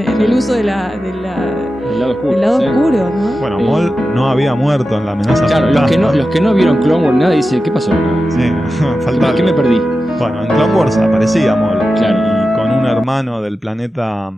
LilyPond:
<<
  \new Staff \with { instrumentName = "Flugelhorn" } { \time 6/8 \key e \major \tempo 4. = 46 r4. gis'8 b'8 cis''8 | gis'2~ gis'8 r8 | dis''8 cis''8 b'8 gis'8 fis'8 gis'8~ | gis'8 r8 b'8 b'4 r8 |
a'8 cis''8 dis''8 e''4. | }
  \new Staff \with { instrumentName = "Grand piano" } { \time 6/8 \key e \major << { r2. | r2 gis''8 cis''8 | r2. | r2. |
r2. | } \\ { <gis cis' e' b'>4 r8 <gis cis' e' b'>4 r8 | <gis cis' e' b'>4 r8 <gis cis' e' b'>4 r8 | <gis dis' e' b'>4 r8 <gis dis' e' b'>4 r8 | <gis dis' e' b'>4 r8 <gis dis' e' b'>4 r8 |
<a e' a' cis''>4 r8 <a e' gis' cis''>4 r8 | } >> }
  \new Staff \with { instrumentName = "Grand piano" } { \clef bass \time 6/8 \key e \major <cis, cis>2. | <cis, cis>2. | <e, e>2. | <e, e>2. |
<a,, a,>2. | }
  \new Staff \with { instrumentName = "Harp" } { \time 6/8 \key e \major r2. | r2. | e8 b4 b8 gis'4 | e8 b4 b8 gis'8 dis'8 |
e8 a8 cis'8 a4 cis'8 | }
>>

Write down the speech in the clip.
en claro. el uso de la, de la, El lado oscuro. del lado sí. oscuro, ¿no? Bueno, Eh, Maul no había muerto en la amenaza Claro, los que, no, los que no vieron Clone Wars nada dicen, ¿qué pasó acá? Sí, ¿Qué me, qué me. Perdí? Bueno, en Clone Wars aparecía Maul. Claro. Y, con un hermano del planeta...